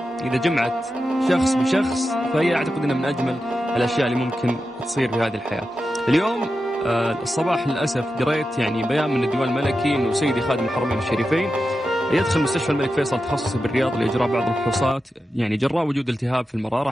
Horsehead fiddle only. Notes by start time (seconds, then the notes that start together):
Already playing: A#3
0.80 C4
2.10 A#3
2.41 G3
2.91 F3
3.40 A#3
5.80 A#4
6.25 G4
6.93 F4
6.99 G4
7.09 F4
7.19 G4
7.25 F4
7.33 G4
7.39 F4
7.68 A#3
9.00 G4
9.33 F4
9.63 F4
9.96 G4
10.28 A#4
10.57 C5
10.68 D5
10.75 C5
10.85 D5
10.93 C5
10.99 D5
11.09 C5
11.17 D5
11.24 C5
11.31 D5
11.38 C5
11.80 A#4 C5
12.14 A#4
12.45 G4
12.78 G4
13.10 F4
13.39 D4
13.74 F4
14.05 G4
14.38 F4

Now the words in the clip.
إذا جمعت شخص بشخص فهي أعتقد إنها من أجمل الأشياء اللي ممكن تصير في هذه الحياة. اليوم آه، الصباح للأسف قريت يعني بيان من الديوان الملكي إنه سيدي خادم الحرمين الشريفين يدخل مستشفى الملك فيصل تخصصي بالرياض لإجراء بعض الفحوصات يعني جراء وجود التهاب في المرارة